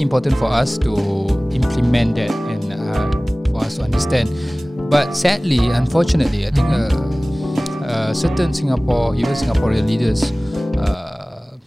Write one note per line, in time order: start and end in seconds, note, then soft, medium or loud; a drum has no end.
0.00 0.63 E3 loud
0.00 0.64 A3 medium
0.00 0.64 D4 loud
0.00 0.65 G4 loud
0.00 0.72 A4 medium
0.00 1.31 B4 loud
0.29 0.59 A1 medium
0.29 0.52 C4 medium
0.29 0.52 E4 medium
0.29 0.52 A4 medium
0.29 0.52 C5 medium
0.29 kick medium
0.29 closed hi-hat medium
0.51 snare soft
0.62 1.23 E3 medium
0.62 1.24 A3 medium
0.62 1.24 D4 medium
0.62 1.24 G4 medium
0.62 0.72 G#4 medium
0.62 closed hi-hat soft
0.72 1.28 A4 medium
0.82 0.95 A1 medium
0.82 kick medium
0.95 snare medium
0.95 closed hi-hat medium
1.28 1.57 B1 medium
1.28 1.59 E3 medium
1.28 1.59 A3 medium
1.28 1.60 D4 medium
1.28 1.60 G4 medium
1.28 1.60 B4 medium
1.28 kick medium
1.28 closed hi-hat medium
1.50 snare soft
1.61 2.06 C2 loud
1.61 2.08 E3 loud
1.61 2.08 A3 loud
1.61 2.08 D4 loud
1.61 2.09 G4 loud
1.61 2.09 B4 loud
1.61 kick loud
1.61 closed hi-hat medium
1.83 snare soft
1.95 closed hi-hat medium
2.12 2.71 E3 medium
2.12 2.72 A3 medium
2.12 2.72 D4 medium
2.12 2.73 G4 medium
2.12 2.73 D5 medium
2.12 muted fretless electric bass stroke soft
2.28 2.49 B3 medium
2.28 2.49 E4 medium
2.28 2.49 G4 medium
2.28 2.50 D5 medium
2.28 snare medium
2.28 closed hi-hat medium
2.62 closed hi-hat medium
2.78 3.93 E3 medium
2.78 3.93 A3 medium
2.78 3.93 D4 medium
2.78 3.94 G4 medium
2.78 2.86 A4 medium
2.88 3.98 B4 medium
2.93 3.23 C2 medium
2.93 3.15 B3 medium
2.93 3.15 E4 medium
2.93 3.15 G4 medium
2.93 3.15 D5 medium
2.93 closed hi-hat medium
3.12 kick medium
3.27 kick medium
3.27 closed hi-hat soft
3.45 3.58 B1 medium
3.45 kick medium
3.60 muted fretless electric bass stroke soft
3.60 snare loud
3.60 closed hi-hat medium
3.80 3.92 C2 medium
3.92 4.64 D#2 medium
3.92 4.67 D3 loud
3.92 4.68 G3 medium
3.92 4.09 C4 medium
3.92 4.68 C4 medium
3.92 4.10 F4 medium
3.92 4.68 F4 medium
3.92 4.10 G4 medium
3.92 4.69 A4 loud
3.92 4.10 D5 medium
3.92 kick medium
3.92 closed hi-hat medium
4.13 snare soft
4.26 closed hi-hat medium
4.46 snare soft
4.58 closed hi-hat medium
4.76 5.79 D3 medium
4.76 5.80 G3 medium
4.76 5.80 C4 medium
4.76 5.81 F4 medium
4.76 5.81 A4 medium
4.76 muted fretless electric bass stroke soft
4.92 5.13 C4 medium
4.92 5.13 F4 medium
4.92 5.13 G4 medium
4.92 5.13 D5 medium
4.92 snare loud
4.92 closed hi-hat medium
5.26 open hi-hat soft
5.57 5.86 A#1 medium
5.57 5.80 C4 medium
5.57 5.80 F4 medium
5.57 5.80 G4 medium
5.57 5.80 D5 medium
5.57 kick medium
5.57 closed hi-hat medium
5.90 6.24 D3 medium
5.90 6.24 G3 medium
5.90 6.25 C4 medium
5.90 6.25 F4 medium
5.90 6.26 A4 medium
5.90 closed hi-hat medium
6.09 6.22 D2 medium
6.09 kick medium
6.23 6.53 G1 loud
6.23 snare medium
6.23 closed hi-hat medium
6.56 6.85 B1 medium
6.56 6.87 D#3 medium
6.56 6.87 G3 medium
6.56 6.87 B3 medium
6.56 6.88 D4 medium
6.56 6.74 D#4 medium
6.56 6.74 F4 medium
6.56 6.88 F4 medium
6.56 6.74 B4 medium
6.56 6.74 D5 medium
6.56 kick medium
6.56 closed hi-hat medium
6.89 7.33 C2 loud
6.89 7.35 D#3 loud
6.89 7.35 G3 loud
6.89 7.36 C4 loud
6.89 7.36 D4 loud
6.89 7.37 G4 loud
6.89 kick loud
6.89 closed hi-hat medium
7.10 snare soft
7.23 closed hi-hat medium
7.40 7.99 D#3 medium
7.40 8.00 G3 medium
7.40 8.00 C4 medium
7.40 8.01 D4 medium
7.40 8.01 F#4 loud
7.40 muted fretless electric bass stroke soft
7.55 7.77 C4 medium
7.55 7.77 D#4 medium
7.55 7.77 G4 medium
7.55 7.78 D5 medium
7.55 snare loud
7.55 closed hi-hat medium
7.90 snare soft
7.90 closed hi-hat medium
8.06 8.88 D#3 medium
8.06 8.88 G3 medium
8.06 8.88 C4 medium
8.06 8.89 D4 medium
8.06 8.14 F#4 medium
8.16 8.92 G4 medium
8.24 8.51 C2 medium
8.24 8.44 C4 medium
8.24 8.45 D#4 medium
8.24 8.45 G4 medium
8.24 8.45 D5 loud
8.76 8.92 B1 medium
8.88 9.17 F#1 loud
8.88 9.48 C3 medium
8.88 9.48 F3 medium
8.88 8.96 G#3 medium
8.88 9.49 D#4 medium
8.88 9.49 G#4 loud
8.95 9.52 A#3 medium
9.23 9.38 C#4 medium
9.23 9.39 F4 medium
9.23 9.39 A#4 medium
9.23 9.39 C#5 medium
9.23 muted fretless electric bass stroke soft
9.23 snare medium
9.42 9.53 A#1 medium
9.42 snare medium
9.53 9.83 D2 loud
9.53 10.43 E3 loud
9.53 10.44 A3 loud
9.53 10.44 D4 loud
9.53 9.62 F#4 medium
9.53 10.45 B4 loud
9.53 kick loud
9.53 closed hi-hat medium
9.63 10.48 G4 loud
9.75 snare soft
9.87 closed hi-hat medium
10.08 10.46 B1 medium
10.20 snare loud
10.20 closed hi-hat medium
10.53 10.94 E3 medium
10.53 10.94 A3 medium
10.53 10.94 D4 medium
10.53 10.94 G4 medium
10.53 10.94 C5 loud
10.53 muted fretless electric bass stroke soft
10.53 snare soft
10.53 closed hi-hat medium
10.73 10.85 C2 loud
10.86 kick loud
10.86 closed hi-hat medium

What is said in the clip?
important for us to implement that and uh, for us to understand. But sadly unfortunately i think uh, uh, certain singapore even singaporean leaders uh,